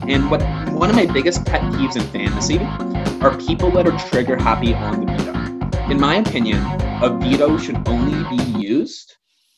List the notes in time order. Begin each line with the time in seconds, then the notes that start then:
0.02 F#3 A#3 C4 F4, muted overdriven electric guitar stroke
0.13 C2 F#3 C4 F4, kick, open hi-hat, high conga
0.28 G1, muted overdriven electric guitar stroke
0.40 G#1 G#2 D#3 F#3 C4 F4, kick, closed hi-hat, muted conga
0.67 F#3 A#3 C4 F4, muted overdriven electric guitar stroke, closed hi-hat, muted conga
0.82 G#1 F#3 C4 F4
0.93 C4 F4, muted slap bass stroke, muted overdriven electric guitar stroke, snare, clap, closed hi-hat, tambourine, high conga
1.09 A#1 G#2 D#3 F#3 C4 F4
1.20 C4 F4, muted overdriven electric guitar stroke, closed hi-hat
1.35 F#1, muted overdriven electric guitar stroke, low conga
1.46 G#2 D#3 F#3 C4 F4, muted slap bass stroke, kick, closed hi-hat
1.61 G#1 F#3 A#3 C4 F4, muted overdriven electric guitar stroke
1.73 F#3 C4 F4, closed hi-hat, muted conga, low conga
1.88 muted overdriven electric guitar stroke
1.99 muted overdriven electric guitar stroke, snare, clap, closed hi-hat, tambourine, high conga
2.14 F#3 A#3 C4 F4
2.26 C2 G#2 D#3 F#3 C4 F#4, kick, open hi-hat, high conga
2.41 G1 F#3 A#3 C4 F4, muted overdriven electric guitar stroke
2.53 G#1 G#2 D#3 F#3 C4 F4, kick, closed hi-hat, muted conga
2.79 F#3 A#3 C4 F4, muted overdriven electric guitar stroke, closed hi-hat
2.94 G#1 F#3 C4 F4
3.06 C4 F4, muted overdriven electric guitar stroke, muted slap bass stroke, snare, clap, closed hi-hat, tambourine, high conga
3.21 A#1 G#2 D#3 F#3 C4 F4
3.33 C4 F4, muted overdriven electric guitar stroke, closed hi-hat
3.48 F#1, muted overdriven electric guitar stroke, low conga
3.59 G#2 D#3 F#3 C4 F4, kick, closed hi-hat
3.74 G#1 F#3 A#3 C4 F4, muted overdriven electric guitar stroke
3.86 F#3 C4 F4 F#4, closed hi-hat, muted conga
4.01 muted overdriven electric guitar stroke
4.12 G#2 D#3, muted overdriven electric guitar stroke, snare, clap, closed hi-hat, tambourine, high conga
4.27 F#3 A#3 C4 F4, muted overdriven electric guitar stroke
4.39 C2 F#3 C4 F4, kick, open hi-hat, high conga
4.54 G1, muted overdriven electric guitar stroke
4.66 G#1 G#2 D#3 F#3 C4 F4, kick, closed hi-hat, muted conga
4.92 F#3 A#3 C4 F4, muted overdriven electric guitar stroke, closed hi-hat
5.07 G#1 F#3 C4 F4
5.19 C4 F4, muted overdriven electric guitar stroke, muted slap bass stroke, snare, clap, closed hi-hat, tambourine, high conga
5.34 A#1 G#2 D#3 F#3 C4 F4
5.45 C4 F4, muted overdriven electric guitar stroke, closed hi-hat
5.61 F#1, muted overdriven electric guitar stroke, low conga
5.72 G#2 D#3 F#3 C4 F4, kick, closed hi-hat
5.86 G#1 F#3 A#3 C4 F4, muted overdriven electric guitar stroke
5.99 F#3 C4 F4, closed hi-hat, muted conga, low conga
6.15 muted overdriven electric guitar stroke
6.25 G#2 D#3, muted overdriven electric guitar stroke, snare, clap, closed hi-hat, tambourine, high conga
6.40 F#3 A#3 C4 F4, muted overdriven electric guitar stroke
6.52 C2 F#3 C4 F4 F#4, kick, open hi-hat, high conga
6.68 G1, muted overdriven electric guitar stroke
6.79 G#1 G#2 D#3 F#3 C4 F4, kick, closed hi-hat, muted conga
7.05 F#3 A#3 C4 F4, muted overdriven electric guitar stroke, closed hi-hat, muted conga
7.21 G#1 F#3 C4 F4
7.32 C4 F4, muted overdriven electric guitar stroke, muted slap bass stroke, snare, clap, closed hi-hat, tambourine, high conga
7.47 A#1 G#2 D#3 F#3 C4 F4
7.59 C4 F4, muted overdriven electric guitar stroke, closed hi-hat
7.74 F#1, muted overdriven electric guitar stroke, low conga
7.86 G#2 D#3 F#3 C4 F4, kick, closed hi-hat
8.01 G#1 F#3 A#3 C4 F4, muted overdriven electric guitar stroke
8.12 F#3 C4 F4 F#4, closed hi-hat, muted conga
8.28 muted overdriven electric guitar stroke
8.39 G#2 D#3, muted overdriven electric guitar stroke, snare, clap, closed hi-hat, tambourine, high conga
8.54 F#3 A#3 C4 F4, muted overdriven electric guitar stroke